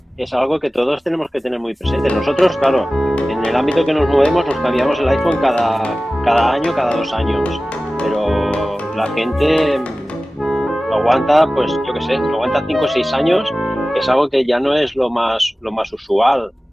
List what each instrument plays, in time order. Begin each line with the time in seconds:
1.84 tuba C#2, flugelhorn E4 G#4, davul low
2.09 euphonium E3, french horn C#4, flugelhorn G#4, davul high
2.14 flugelhorn C5
2.24 flugelhorn A4 C#5
2.36 tuba G#1, flugelhorn G#4, davul high
2.42 flugelhorn C5
2.51 flugelhorn A4 C#5, davul high
2.64 euphonium E3, french horn C#4, davul high
2.78 flugelhorn F#4 A4, davul high
2.90 tuba C#2, flugelhorn E4 G#4, davul low
3.17 euphonium E3, french horn C#4, flugelhorn E4 G#4, davul high
3.31 flugelhorn F#4 A4
3.45 tuba G#1, flugelhorn G#4, davul high
3.50 flugelhorn E4
3.58 davul high
3.72 euphonium E3, french horn C#4, davul high
3.86 davul high
3.98 tuba G#1, flugelhorn D#4 G#4, davul low
4.24 euphonium D#3, french horn C4, flugelhorn F#4 A4, davul high
4.39 flugelhorn E4 G#4
4.51 tuba D#2, flugelhorn G#4 C5, davul high
4.66 davul high
4.75 euphonium D#3, flugelhorn A4, davul high
4.80 french horn C4, flugelhorn C#5
4.92 flugelhorn C5 D#5, davul high
5.03 tuba A1, flugelhorn A4 C#5, davul low
5.19 davul high
5.31 euphonium E3, french horn C#4, flugelhorn G#4 C5, davul high
5.44 flugelhorn A4, davul high
5.48 flugelhorn C#5
5.57 tuba G#2, flugelhorn E4, davul high
5.61 flugelhorn A4
5.72 davul high
5.82 french horn C#4, flugelhorn F#4, davul high
5.86 euphonium E3, flugelhorn A4
5.98 davul high
6.08 tuba C#2, flugelhorn E4, davul low
6.13 flugelhorn G#4
6.37 euphonium E3, french horn C#4, flugelhorn G#4 C5, davul high
6.52 flugelhorn A4 C#5
6.64 tuba G#1, flugelhorn G#4 C5, davul high
6.80 flugelhorn A4 C#5, davul high
6.90 euphonium E3, french horn C#4, davul high
7.05 flugelhorn F#4 A4, davul high
7.16 tuba C#2, flugelhorn E4, davul low
7.21 flugelhorn G#4
7.43 euphonium E3, french horn C#4, flugelhorn G#4, davul high
7.47 flugelhorn E4
7.60 flugelhorn F#4 A4
7.71 tuba D#2, flugelhorn E4 G#4, davul high
7.78 flugelhorn F#4 A4
7.85 flugelhorn G#4, davul high
7.90 flugelhorn E4
7.97 euphonium E3, french horn C#4, davul high
8.15 davul high
8.23 tuba G#1, flugelhorn D#4 G#4
8.27 davul low
8.50 euphonium D#3, french horn C4, flugelhorn G#4 C5, davul high
8.79 tuba G#2, flugelhorn G#4 C5, davul high
8.88 flugelhorn A4
8.93 flugelhorn C#5, davul high
9.03 euphonium D#3, french horn C4, flugelhorn G#4, davul high
9.08 flugelhorn C5
9.17 flugelhorn G#4 C5, davul high
9.31 tuba C#2, flugelhorn G#4 C#5, davul low
9.46 davul high
9.56 euphonium E3, french horn C#4, davul high
9.71 davul high
9.83 tuba G#1, davul high
9.98 davul high
10.10 euphonium E3, french horn C#4, davul high
10.23 davul high
10.34 tuba C#2
10.39 flugelhorn E4 G#4
10.62 euphonium E3, french horn C#4
10.68 flugelhorn G#4 C5
10.81 flugelhorn A4 C#5
10.89 tuba G#1, flugelhorn C5
10.95 flugelhorn G#4
11.07 flugelhorn A4 C#5
11.14 euphonium E3, french horn C#4
11.32 flugelhorn F#4 A4
11.41 tuba C#2, flugelhorn E4 G#4
11.66 euphonium E3, french horn C#4, flugelhorn G#4
11.71 flugelhorn E4
11.84 flugelhorn F#4 A4
11.93 tuba D#2, flugelhorn G#4
11.98 flugelhorn E4 A4
12.06 flugelhorn F#4
12.11 flugelhorn G#4
12.19 euphonium E3, french horn C#4, flugelhorn E4
12.45 tuba G#1, flugelhorn C5
12.49 flugelhorn G#4
12.71 euphonium D#3, french horn C4, flugelhorn D#5
12.75 flugelhorn C5
12.86 flugelhorn C#5 E5
12.97 tuba D#2, flugelhorn C5 D#5
13.12 flugelhorn C#5 E5
13.22 euphonium D#3, french horn C4
13.41 flugelhorn A4 C#5
13.50 tuba A1, flugelhorn A4 C5
13.75 euphonium E3, french horn C#4, flugelhorn G#4 C5
13.88 flugelhorn A4 C#5
14.01 tuba C2, flugelhorn A4 C5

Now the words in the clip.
es algo que todos tenemos que tener muy presente. Nosotros, claro, en el ámbito que nos movemos nos cambiamos el iPhone cada, cada año, cada dos años pero la gente lo aguanta, pues yo qué sé, lo aguanta 5 o 6 años, es algo que ya no es lo más, lo más usual.